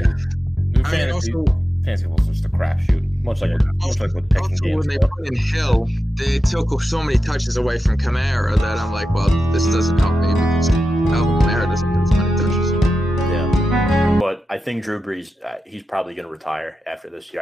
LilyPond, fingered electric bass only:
\new Staff \with { instrumentName = "Fingered electric bass" } { \clef bass \time 4/4 \key e \mixolydian \tempo 4 = 85 f,,8. fis,,16 f,,4 f,,4 aes,,8 f,,8 | fis,,8. a,,16 fis,,4 fis,,4. gis,,8 | a,,8. b,,16 a,,4 a,,4 cis,8 fis,,8 | e,,8. gis,,16 e,,4 e,,4. fis,,8 |
eis,,8. fis,,16 eis,,4 eis,,4 gis,,8 eis,,8 | }